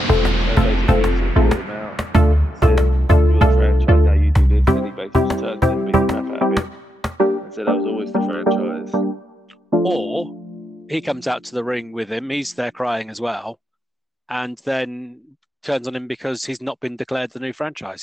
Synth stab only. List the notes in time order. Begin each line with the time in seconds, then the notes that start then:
0.09 A3 C4 F4 A4
0.57 A3 C4 F4 A4
0.88 A3 C4 F4 A4
1.36 A3 C4 F4 A4
2.14 A3 D4 F4 A4
2.62 A3 D4 F4 A4
3.09 A3 D4 F4 A4
3.41 A3 D4 F4 A4
3.88 A3 D4 F4 A4
4.67 G3 C4 E4 G4
5.14 G3 C4 E4 G4
5.62 G3 C4 E4 G4
5.93 G3 C4 E4 G4
6.41 G3 C4 E4 G4
7.20 G3 A#3 D4 G4
7.67 G3 A#3 D4 G4
8.14 G3 A#3 D4 G4
8.46 G3 A#3 D4 G4
8.93 G3 A#3 D4 G4
9.72 F3 A3 D4 F4